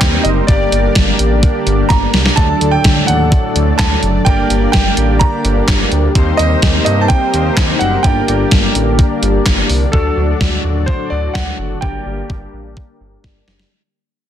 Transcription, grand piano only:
0.00 0.26 G5 loud
0.23 0.29 D#5 medium
0.47 1.38 D5 medium
1.89 2.38 A#5 loud
2.36 2.73 A5 loud
2.71 3.09 G5 loud
3.07 3.52 F#5 medium
3.78 4.27 A5 loud
4.25 4.71 G5 loud
4.72 5.22 G5 loud
5.19 5.87 A#5 loud
6.37 6.83 D#5 loud
6.85 7.03 D#5 medium
7.01 7.09 A5 medium
7.08 7.82 G5 loud
7.79 8.04 F#5 loud
8.03 9.41 G5 loud
9.92 10.90 A4 medium
10.86 11.11 C5 medium
11.10 11.35 D5 medium
11.34 11.78 F#5 loud
11.81 13.19 G5 loud

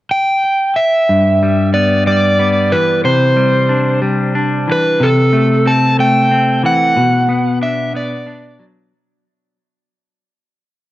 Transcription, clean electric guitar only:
1.09 2.73 G2 soft
1.43 2.06 G3 soft
1.74 2.38 B3 soft
2.07 3.05 G3 soft
2.39 3.05 B3 soft
2.72 3.72 E3 soft
3.04 4.69 C3 soft
3.37 4.01 G3 soft
3.69 4.34 D4 soft
4.02 5.01 G3 soft
4.35 5.01 D4 soft
4.67 5.01 E3 soft
5.00 6.64 C3 soft
5.33 5.98 A3 soft
5.66 6.30 C4 soft
5.99 6.97 A3 soft
6.31 6.97 C4 soft
6.63 6.97 E3 soft
6.97 8.60 B2 soft
7.29 7.93 B3 soft
7.62 8.26 D4 soft
7.94 8.92 B3 soft
8.27 8.92 D4 soft
8.59 8.92 F#3 soft

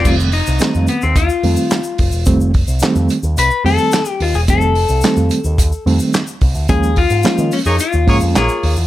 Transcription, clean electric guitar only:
0.07 0.14 F4 loud
0.33 0.89 D#4 loud
0.89 1.03 B3 medium
1.03 1.17 C4 medium
1.17 2.51 F4 loud
3.39 3.64 B4 loud
3.66 4.11 A4 loud
4.11 4.23 G4 loud
4.22 4.36 F4 medium
4.35 4.40 G#4 medium
4.50 5.83 A4 loud
6.69 6.98 G#4 loud
6.98 7.55 F4 loud
7.53 7.58 C#4 medium
7.66 7.80 D#4 medium
7.80 8.86 F4 medium

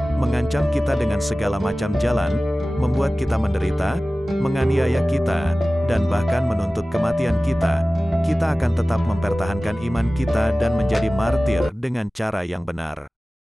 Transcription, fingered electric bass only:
0.10 0.56 D2 medium
0.60 1.90 D2 medium
1.93 2.26 C2 medium
2.26 2.73 D2 medium
2.77 3.23 D2 medium
3.27 4.56 D2 medium
4.61 5.40 E2 medium
5.45 5.91 E2 medium
5.95 7.24 E2 medium
7.29 7.59 D2 medium
7.62 8.08 E2 medium
8.12 8.58 E2 medium
8.62 9.91 E2 medium
9.96 10.26 C2 medium
10.29 10.75 D2 medium
10.79 11.25 B1 medium
11.29 11.70 C2 medium

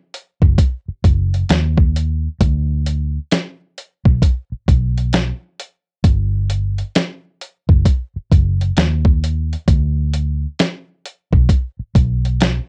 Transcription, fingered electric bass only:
0.42 0.56 F#1 medium
0.88 muted fingered electric bass stroke soft
1.04 1.43 F#1 medium
1.50 2.27 D#2 loud
2.40 3.18 D2 loud
4.06 4.20 B1 medium
4.52 muted fingered electric bass stroke soft
4.68 5.31 B1 medium
6.04 6.81 G1 loud
7.69 7.83 F#1 medium
8.16 muted fingered electric bass stroke soft
8.32 8.70 F#1 medium
8.77 9.54 D#2 loud
9.68 10.45 D2 loud
11.33 11.47 B1 medium
11.79 muted fingered electric bass stroke soft
11.95 12.58 B1 medium

